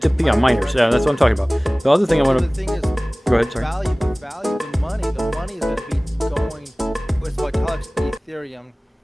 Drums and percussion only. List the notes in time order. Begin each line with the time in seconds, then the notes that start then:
0.03 kick, shaker
0.19 shaker
0.33 closed hi-hat, shaker
0.48 shaker
0.62 cross-stick, shaker
0.78 shaker
0.92 closed hi-hat, shaker
1.07 cross-stick, shaker
1.21 kick, shaker
1.37 shaker
1.50 closed hi-hat, shaker
1.66 kick, cross-stick, shaker
1.80 shaker
1.95 shaker
2.09 closed hi-hat, shaker
2.25 cross-stick, shaker
2.39 kick, shaker
2.54 shaker
2.68 closed hi-hat, shaker
2.84 kick, shaker
2.97 cross-stick, shaker
3.13 shaker
3.27 kick, closed hi-hat, shaker
3.43 cross-stick, shaker
3.56 shaker
3.72 shaker
3.86 kick, closed hi-hat, shaker
4.01 kick, shaker
4.15 shaker
4.31 shaker
4.44 closed hi-hat, shaker
4.60 cross-stick, shaker
4.74 kick, shaker
4.90 shaker
5.03 closed hi-hat, shaker
5.19 shaker
5.33 cross-stick, shaker
5.48 shaker
5.62 closed hi-hat, shaker
5.78 cross-stick, shaker
5.91 kick, shaker
6.07 shaker
6.21 closed hi-hat, shaker
6.37 kick, cross-stick, shaker
6.51 shaker
6.66 shaker
6.80 closed hi-hat, shaker
6.95 cross-stick, shaker
7.09 kick, shaker
7.25 shaker
7.38 closed hi-hat, shaker
7.54 kick, shaker
7.68 cross-stick, shaker
7.83 shaker
7.97 kick, cross-stick, closed hi-hat, shaker
8.13 cross-stick, shaker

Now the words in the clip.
de- miners, yeah, miners. Right? Yeah, that's what I'm talking about. The other thing I want to. The thing is, go ahead. Sorry. Value, the value, the money, the money is going to be going with Vitalik's Ethereum